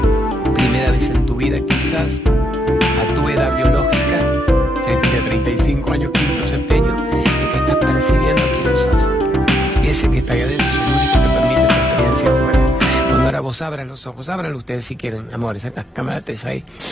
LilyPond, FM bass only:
\new Staff \with { instrumentName = "FM bass" } { \clef bass \time 4/4 \key c \major \tempo 4 = 108 c,8 r16 c,16 c,8 c,8 c,8 b,,8 c,8 c,8 | c,8 r16 c,16 c,8 c,8 c,8 b,,8 c,8 c,8 | c,8 r16 c,16 c,8 c,8 c,8 b,,8 c,8 c,8 | c,8 r16 c,16 c,8 c,8 c,8 bes,,8 c,8 c,8~ |
c,8 r16 c,16 c,8 c,8 c,8 b,,8 c,8 c,8 | c,8 r16 c,16 c,8 c,8 c,8 c,8 c,8 c,8 | }